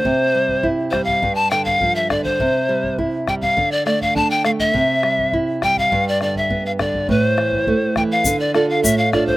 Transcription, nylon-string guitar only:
\new Staff \with { instrumentName = "Nylon-string guitar" } { \clef bass \time 2/4 \key c \major \tempo 4 = 102 c8 g8 e'8 g8 | g,8 d8 f8 d8 | c8 g8 e'8 g8 | d8 a8 d'8 a8 |
c8 g8 e'8 g8 | g,8 d8 b8 d8 | a,8 e8 a8 e8 | d8 <d' f' a'>8 a,8 <d' f' a'>8 | }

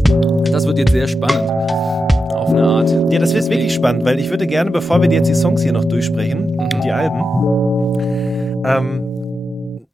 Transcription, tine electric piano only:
\new Staff \with { instrumentName = "Tine electric piano" } { \time 6/8 \key b \minor \tempo 4. = 49 << { r4. <cis'' e''>16 <e'' g''>16 <fis'' a''>16 fis''8 <cis'' e''>16~ | <cis'' e''>16 r2 r8. | r2 fis''16 <e'' g''>16 <fis'' a''>16 <g'' b''>16~ | <g'' b''>16 r2 r8. | } \\ { <a, e b g' cis''>2. | <e b d' fis' gis' cis''>2. | <a, e b g' cis''>2. | <b, fis d' a' cis''>2. | } >> }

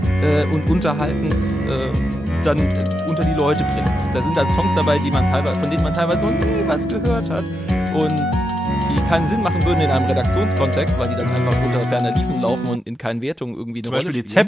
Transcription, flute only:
\new Staff \with { instrumentName = "Flute" } { \time 4/4 \key fis \mixolydian \tempo 4 = 94 r1 | dis''4 fis''4 gis''8 ais''4. | fis''8 e''2 r4. | fis''4 ais''4 gis''4 fis''4 |
e''8 dis''8 e''4 fis''4. r8 | }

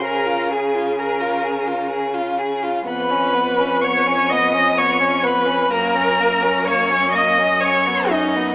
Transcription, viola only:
\new Staff \with { instrumentName = "Viola" } { \time 3/4 \key des \major \tempo 4 = 63 bes'8 aes'8 bes'4 r4 | \key fis \major b'4 cis''8 dis''8 cis''8 b'8 | ais'4 cis''8 dis''8 cis''8 dis'8 | }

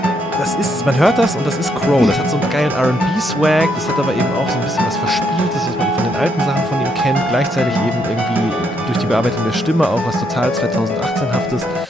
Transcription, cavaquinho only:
\new Staff \with { instrumentName = "Cavaquinho" } { \time 4/4 \key e \mixolydian \tempo 4 = 101 <e' gis' cis'' e''>16 <gis' cis'' e''>8 <gis' cis'' e''>16 <e' gis' cis'' e''>16 <gis' cis'' e''>16 r16 <gis' cis'' e''>16 <e' gis' cis'' e''>16 <gis' cis'' e''>16 r16 <gis' cis'' e''>8 <gis' cis'' e''>16 <e' gis' cis'' e''>16 <gis' cis'' e''>16 | <d' a' b' d''>16 <a' b' d''>8 <a' b' d''>16 <d' a' b' d''>16 <a' b' d''>16 r16 <a' b' d''>16 <d' gis' b' e''>16 <gis' b' e''>16 r16 <gis' b' e''>8 <gis' b' e''>16 <d' gis' b' e''>16 <gis' b' e''>16 | <a' cis'' e'' gis''>16 <cis'' e'' gis''>8 <cis'' e'' gis''>16 <a' cis'' e'' gis''>16 <cis'' e'' gis''>16 r16 <cis'' e'' gis''>16 <a' cis'' e'' gis''>16 <cis'' e'' gis''>16 r16 <cis'' e'' gis''>8 <cis'' e'' gis''>16 <a' cis'' e'' gis''>16 <cis'' e'' gis''>16 | <a' cis'' eis'' b''>16 <cis'' eis'' b''>8 <cis'' eis'' b''>16 <a' cis'' eis'' b''>16 <cis'' eis'' b''>16 r16 <cis'' eis'' b''>16 <e' gis' b' d''>16 <gis' b' d''>16 r16 <gis' b' d''>8 <gis' b' d''>16 <e' gis' b' d''>16 <gis' b' d''>16 |
\key a \major r1 | }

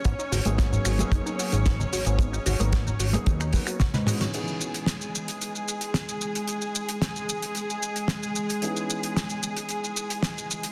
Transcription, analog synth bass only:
\new Staff \with { instrumentName = "Analog synth bass" } { \clef bass \time 4/4 \key cis \dorian \tempo 4 = 112 gis,,16 r16 gis,,16 gis,,8 r16 gis,,16 r16 fis,,16 r8 gis,,8 r16 gis,,16 gis,,16~ | gis,,16 r16 gis,,16 gis,,8 r16 gis,,16 r16 dis,8 r8. gis,8 r16 | r1 | r1 |
r1 | }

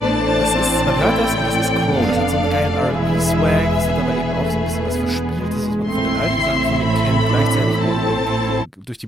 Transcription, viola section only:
\new Staff \with { instrumentName = "Viola section" } { \time 3/4 \key a \minor \tempo 4 = 63 << { d'4 e'8 c'8 d'4 | e'4 b8 a8 b8 gis8 | c'4 e'8 d'8 e'8 e'8 | } \\ { a8 c'4. b8 a8 | gis4 r2 | a8 c'4. c'4 | } >> }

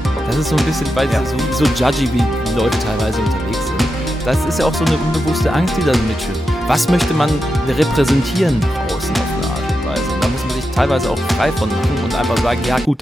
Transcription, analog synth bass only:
\new Staff \with { instrumentName = "Analog synth bass" } { \clef bass \time 4/4 \key c \phrygian \tempo 4 = 112 c,16 c,16 g,,16 c,16 c,16 g,,16 c,16 c,16 c,16 c,16 g,,16 c,16 g,,16 c,16 g,,16 c,16 | c,16 c,16 g,,16 c,16 c,16 g,,16 c,16 c,16 c,16 c,16 g,,16 c,16 g,,16 bes,,16 g,,16 g,,16 | ees,16 ees,16 ees,,16 ees,16 ees,16 ees,,16 ees,16 ees,16 ees,16 ees,16 ees,,16 ees,16 ees,,16 ees,16 ees,,16 ees,16 | bes,,16 bes,,16 bes,16 bes,,16 bes,,16 bes,16 bes,,16 bes,,16 bes,,16 bes,,16 bes,16 bes,,16 bes,16 bes,,16 bes,16 bes,,16 |
c,16 c,16 g,,16 c,16 c,16 g,,16 c,16 c,16 c,16 c,16 g,,16 c,16 g,,16 c,16 g,,16 c,16 | f,16 f,16 f,,16 f,16 f,16 f,,16 f,16 f,16 f,16 f,16 f,,16 f,16 f,,16 ees,16 f,,16 f,,16 | }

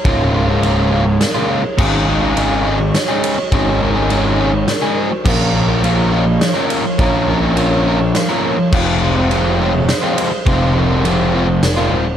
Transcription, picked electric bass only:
\new Staff \with { instrumentName = "Picked electric bass" } { \clef bass \time 3/4 \key bes \minor \tempo 4 = 104 des,,2 r4 | aes,,2 r4 | aes,,2 r4 | bes,,2 r4 |
bes,,2 r4 | f,,2 r4 | f,,2 f,,8 ees,,8 | }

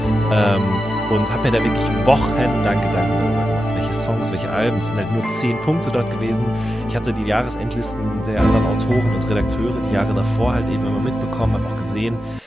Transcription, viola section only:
\new Staff \with { instrumentName = "Viola section" } { \time 4/4 \key a \minor \tempo 4 = 58 <a d'>1 | <a d'>4 a8 g8 a8 b8 d'8 c'8 | c'1 | }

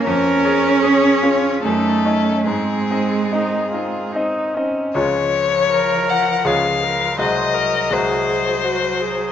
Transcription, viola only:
\new Staff \with { instrumentName = "Viola" } { \time 3/4 \key des \major \tempo 4 = 78 bes'4 aes'8 f'8 ees'8 des'8 | c'4 ees'8 f'8 ees'8 des'8 | r4 bes'4 aes'8 bes'8 | c''8 bes'8 aes'4 ges'8 aes'8 | }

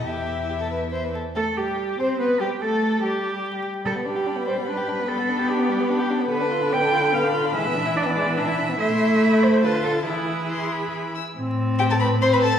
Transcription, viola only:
\new Staff \with { instrumentName = "Viola" } { \time 3/4 \key g \major \tempo 4 = 144 e'2~ e'8 r8 | a8 g4 c'8 b8 g8 | a4 g4. r8 | g2. |
b2. | \key a \minor d2. | e2. | a2 d4 |
e2~ e8 r8 | c'2 c'4 | }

